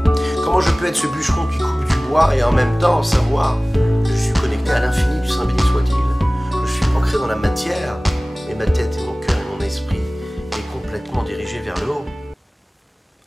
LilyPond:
<<
  \new Staff \with { instrumentName = "Celesta" } { \time 4/4 \key d \major \tempo 4 = 97 d'''8 d'''4 cis'''8 d'''8 e'''8 d'''4 | cis'''4 r2 r8 fis'''8~ | fis'''8 d'''8 d'''8 cis'''8 b''8 cis'''4 d'''8~ | d'''2. r4 |
r1 | }
  \new Staff \with { instrumentName = "Reed electric piano" } { \time 4/4 \key d \major <cis' d' a' fis''>1 | <e' a' cis'' g''>2.~ <e' a' cis'' g''>8 <cis' d' b' fis''>8~ | <cis' d' b' fis''>2.~ <cis' d' b' fis''>8 r8 | <d' a' b' fis''>1 |
r1 | }
  \new Staff \with { instrumentName = "Ukulele" } { \time 4/4 \key d \major a'8 fis'8 d'8 d'8 a'8 fis'8 d'4 | <a' cis''>8 g'8 e'8 e'8 a'8 g'8 e'8 b'8 | <b' cis''>8 fis'8 d'8 d'8 b'8 fis'8 d'4 | <a' b'>8 fis'8 d'8 d'8 a'8 fis'8 d'8 b'8 |
a'8 fis'8 d'8 d'8 a'8 b'8 d'8 d'8 | }
  \new Staff \with { instrumentName = "Clean electric guitar" } { \time 4/4 \key d \major a8 cis'8 a8 b16 cis'16 a8 fis'8 a8 cis'8 | e8 cis'8 a8 cis'8 a8 g'8 a8 fis8 | fis8 cis'8 fis8 cis'8 fis8 d'8 fis8 cis'8 | fis8 d'8 b8 d'8 b8 a'8 b8 d'8 |
fis8 b8 a'8 d'8 b8 a'8 d'8 a'8 | }
  \new Staff \with { instrumentName = "Upright bass" } { \clef bass \time 4/4 \key d \major d,8. d,4~ d,16 d,4 cis,8 g,,8 | a,,4 a,,4 a,,4 cis,8 b,,8~ | b,,8. b,,4~ b,,16 b,,4 b,,8 cis,8 | d,4 d,4 d,4 d,8 cis,8 |
d,8. d,8. d,4. e,8 cis,8 | }
  \new DrumStaff \with { instrumentName = "Drums" } \drummode { \time 4/4 bd8 tamb8 <hc bd>8 tamb8 bd8 tamb8 <hc bd>8 tamb8 | bd8 tamb8 <hc bd>8 tamb8 bd8 tamb8 <hc bd>8 tamb8 | bd8 tamb8 <hc bd>8 tamb8 bd8 tamb8 <hc bd>8 tamb8 | bd8 tamb8 <hc bd>8 tamb8 bd8 tamb8 <hc bd>8 tamb8 |
bd4 hc4 bd4 hc4 | }
>>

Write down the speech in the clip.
Comment je peux être ce bûcheron qui coupe du bois et en même temps savoir que je suis connecté à l'infini du Saint béni soit-il. Je suis ancré dans la matière, mais ma tête et mon cœur et mon esprit est complètement dirigé vers le haut.